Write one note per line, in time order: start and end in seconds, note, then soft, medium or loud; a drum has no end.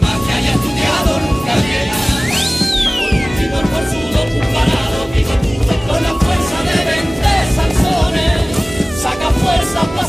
0.02 0.82 B1 loud
0.02 0.16 F#3 medium
0.02 4.11 A3 medium
0.02 0.15 A3 medium
0.02 4.11 C#4 medium
0.02 4.11 D#4 medium
0.02 0.15 D#4 medium
0.02 4.11 F#4 medium
0.02 0.14 F#4 medium
0.02 0.18 G#5 medium
0.02 kick loud
0.02 closed hi-hat medium
0.15 0.31 C#5 medium
0.15 muted clean electric guitar stroke soft
0.28 0.41 F#3 medium
0.28 0.41 A3 medium
0.28 0.40 D#4 medium
0.28 0.40 F#4 medium
0.28 0.41 G#5 loud
0.41 0.54 G#5 medium
0.41 muted clean electric guitar stroke soft
0.54 0.66 C#5 medium
0.54 snare loud
0.54 closed hi-hat medium
0.67 0.79 G#5 medium
0.67 muted clean electric guitar stroke soft
0.79 0.93 F#3 medium
0.79 0.92 A3 medium
0.79 0.92 D#4 medium
0.79 0.91 F#4 medium
0.79 0.95 G#5 loud
0.92 1.05 C#5 medium
0.92 muted clean electric guitar stroke soft
1.05 1.26 F#2 loud
1.05 1.18 G#5 loud
1.05 muted clean electric guitar stroke soft
1.05 kick medium
1.05 closed hi-hat medium
1.18 1.29 F#3 medium
1.18 1.30 A3 medium
1.18 1.30 D#4 medium
1.18 1.31 F#4 medium
1.18 1.34 G#5 loud
1.31 1.91 B1 medium
1.31 1.47 C#5 medium
1.31 kick medium
1.46 1.61 G#5 medium
1.56 1.70 F#3 medium
1.56 1.70 A3 medium
1.56 1.69 D#4 medium
1.56 1.68 F#4 medium
1.56 2.08 A5 loud
1.56 snare loud
1.56 closed hi-hat medium
1.69 1.81 A3 soft
1.69 1.82 D#4 soft
1.69 1.82 F#4 medium
1.69 snare soft
1.82 muted clean electric guitar stroke soft
1.95 muted clean electric guitar stroke soft
2.08 2.29 B1 loud
2.08 kick loud
2.08 closed hi-hat medium
2.21 muted clean electric guitar stroke soft
2.33 2.47 F#3 medium
2.33 2.47 A3 medium
2.33 2.46 D#4 medium
2.33 2.45 F#4 medium
2.33 2.50 G5 loud
2.47 2.64 B4 medium
2.47 muted clean electric guitar stroke soft
2.60 2.74 G5 loud
2.60 snare loud
2.60 closed hi-hat medium
2.73 2.86 G5 loud
2.73 muted clean electric guitar stroke soft
2.86 2.99 F#3 medium
2.86 3.00 A3 medium
2.86 2.99 D#4 medium
2.86 2.98 F#4 medium
2.86 3.02 B4 medium
2.99 3.12 G5 loud
2.99 muted clean electric guitar stroke soft
2.99 snare soft
3.12 3.32 B1 loud
3.12 3.25 G5 loud
3.12 muted clean electric guitar stroke soft
3.12 kick loud
3.12 closed hi-hat medium
3.24 3.36 F#3 medium
3.24 3.37 A3 medium
3.24 3.37 D#4 medium
3.24 3.37 F#4 medium
3.24 3.41 B4 loud
3.38 3.97 B1 medium
3.38 3.51 G5 medium
3.38 kick medium
3.53 3.67 G5 medium
3.63 3.76 F#3 medium
3.63 3.77 A3 medium
3.63 3.76 D#4 medium
3.63 3.74 F#4 medium
3.63 3.81 B4 medium
3.63 snare loud
3.63 closed hi-hat medium
3.75 3.88 A3 soft
3.75 3.89 D#4 soft
3.75 3.89 F#4 medium
3.75 3.94 G5 medium
3.89 5.41 E5 loud
3.89 muted clean electric guitar stroke soft
4.02 muted clean electric guitar stroke soft
4.14 4.95 A1 medium
4.14 4.28 E3 medium
4.14 4.27 A3 medium
4.14 6.17 B3 medium
4.14 6.17 C#4 medium
4.14 4.27 C#4 medium
4.14 6.17 E4 medium
4.14 6.18 G4 medium
4.14 4.26 G4 medium
4.14 kick loud
4.14 closed hi-hat medium
4.40 4.53 E3 medium
4.40 4.53 A3 medium
4.40 4.52 C#4 medium
4.40 4.52 G4 medium
4.53 muted clean electric guitar stroke medium
4.66 snare loud
4.66 closed hi-hat medium
4.79 muted clean electric guitar stroke soft
4.92 5.05 E3 medium
4.92 5.05 A3 medium
4.92 5.05 C#4 medium
4.92 5.04 G4 medium
5.05 muted clean electric guitar stroke soft
5.05 snare soft
5.17 5.38 E2 medium
5.17 muted clean electric guitar stroke soft
5.17 kick loud
5.17 closed hi-hat medium
5.30 5.42 E3 medium
5.30 5.42 A3 medium
5.30 5.43 C#4 medium
5.30 5.43 G4 medium
5.43 6.04 A1 medium
5.43 muted clean electric guitar stroke soft
5.43 kick medium
5.69 5.82 E3 medium
5.69 5.83 A3 medium
5.69 5.82 C#4 medium
5.69 5.80 G4 medium
5.69 snare loud
5.69 closed hi-hat medium
5.82 5.94 A3 soft
5.82 5.95 C#4 soft
5.82 5.95 G4 medium
5.82 snare soft
5.95 6.12 B4 loud
5.95 muted clean electric guitar stroke soft
6.08 6.21 C#5 medium
6.08 muted clean electric guitar stroke soft
6.20 6.41 E1 medium
6.20 6.34 E3 medium
6.20 6.34 B3 medium
6.20 7.23 B3 medium
6.20 6.33 D4 medium
6.20 7.23 D4 medium
6.20 7.23 F#4 medium
6.20 7.23 G#4 medium
6.20 6.33 G#4 medium
6.20 6.35 E5 medium
6.20 kick loud
6.20 closed hi-hat medium
6.34 6.47 C#5 loud
6.34 muted clean electric guitar stroke soft
6.34 kick medium
6.46 6.60 E3 medium
6.46 6.60 B3 medium
6.46 6.59 D4 medium
6.46 6.59 G#4 medium
6.46 6.73 E5 loud
6.60 muted clean electric guitar stroke medium
6.74 7.24 E5 loud
6.74 snare loud
6.74 closed hi-hat medium
6.86 muted clean electric guitar stroke soft
6.98 7.11 E3 medium
6.98 7.11 B3 medium
6.98 7.11 D4 medium
6.98 7.10 G#4 medium
7.11 muted clean electric guitar stroke soft
7.25 7.45 B1 loud
7.25 8.26 C#4 medium
7.25 8.26 D#4 medium
7.25 8.26 F#4 medium
7.25 8.26 A4 medium
7.25 muted clean electric guitar stroke soft
7.25 kick loud
7.37 7.49 F#3 medium
7.37 7.50 A3 medium
7.37 7.50 D#4 medium
7.37 kick medium
7.50 8.10 B1 medium
7.50 kick medium
7.63 kick medium
7.76 7.89 F#3 medium
7.76 7.90 A3 medium
7.76 7.88 D#4 medium
7.76 kick medium
7.89 8.02 A3 medium
7.89 8.02 D#4 medium
7.89 snare medium
8.02 muted clean electric guitar stroke soft
8.02 kick medium
8.15 muted clean electric guitar stroke soft
8.15 snare medium
8.27 9.07 E2 medium
8.27 9.97 B3 medium
8.27 9.97 D4 medium
8.27 9.97 F#4 medium
8.27 9.97 G#4 medium
8.27 kick loud
8.27 closed hi-hat medium
8.56 8.92 E5 medium
8.79 snare loud
8.79 closed hi-hat medium
8.92 9.05 D5 medium
9.07 9.31 D5 medium
9.30 9.50 B1 medium
9.30 9.57 B4 medium
9.30 kick loud
9.30 closed hi-hat medium
9.56 9.97 E2 medium
9.56 9.86 G4 medium
9.56 kick medium
9.81 9.97 E4 medium
9.81 snare loud
9.81 closed hi-hat medium